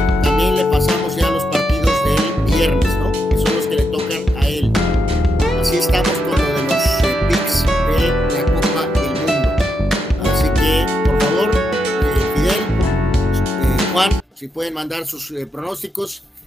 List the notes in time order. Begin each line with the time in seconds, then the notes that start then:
Already playing: F#1 C#3 F#3 E4 A4 F#5
0.09 kick
0.23 A4, kick, closed hi-hat
0.56 closed hi-hat
0.73 F#1, kick
0.88 snare, clap, closed hi-hat
1.20 C#5, kick, closed hi-hat
1.52 D5, closed hi-hat
1.70 kick
1.84 G1 C#5, kick, snare, closed hi-hat
2.05 G1
2.17 snare, clap, closed hi-hat
2.37 A1
2.47 F1 F#3 C#4 E4, kick, snare, closed hi-hat
2.52 A4 B4
2.81 F#1 A4, kick, closed hi-hat
3.14 closed hi-hat
3.31 G1, kick
3.45 snare, clap, closed hi-hat
3.78 kick, closed hi-hat
3.97 snare
4.10 closed hi-hat
4.28 kick
4.42 A1, kick, closed hi-hat
4.62 A1
4.74 F1 F3 D#4 G4 G#4, snare, clap, closed hi-hat
4.78 F5
4.94 G#1, kick
5.08 D#1, snare, closed hi-hat
5.25 kick
5.37 E1 E3 D4 E4 F#4 G4, kick, closed hi-hat
5.42 G4 B4 D5
5.51 E5
5.72 closed hi-hat
5.89 F#1, kick
6.04 snare, clap, closed hi-hat
6.32 C#5
6.36 D5, kick, closed hi-hat
6.56 snare
6.69 E5, closed hi-hat
6.86 kick
7.00 G1 D5, kick, snare, closed hi-hat
7.21 G1
7.33 snare, clap, closed hi-hat
7.54 E1
7.65 D#1 C#5, kick, closed hi-hat
7.95 E3 D4 F#4, kick, closed hi-hat
7.99 E1 G4 B4 C5
8.09 D5
8.30 closed hi-hat
8.47 F#1, kick
8.62 snare, clap, closed hi-hat
8.95 D5, kick, closed hi-hat
9.14 snare
9.27 E5, closed hi-hat
9.44 kick
9.58 G1 D5, kick, snare, closed hi-hat
9.80 G1
9.91 snare, clap, closed hi-hat
10.10 F#1, kick
10.20 F#3 A3 C#4 F#4, snare, closed hi-hat
10.25 F#1 E4 A4 C#5 F#5
10.41 kick
10.55 A4, kick, closed hi-hat
10.87 closed hi-hat
11.05 F#1, kick
11.20 snare, clap, closed hi-hat
11.52 C#5, kick, closed hi-hat
11.72 B4, snare
11.85 A4, closed hi-hat
12.02 kick
12.16 G1, kick, snare, closed hi-hat
12.37 G1
12.49 snare, clap, closed hi-hat
12.69 A1
12.79 F1 F#3 C#4 E4, kick, snare, closed hi-hat
12.85 A4 A5
13.14 F#1, kick, closed hi-hat
13.46 closed hi-hat
13.64 G1, kick
13.78 snare, clap, closed hi-hat
14.11 kick, closed hi-hat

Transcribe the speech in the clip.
también le pasamos ya los partidos del viernes, ¿no? Que son los que le tocan a él. Así estamos con lo de los eh, picks de la Copa del Mundo. Así que, por favor, Fidel, Eh, Juan, si pueden mandar sus eh, pronósticos,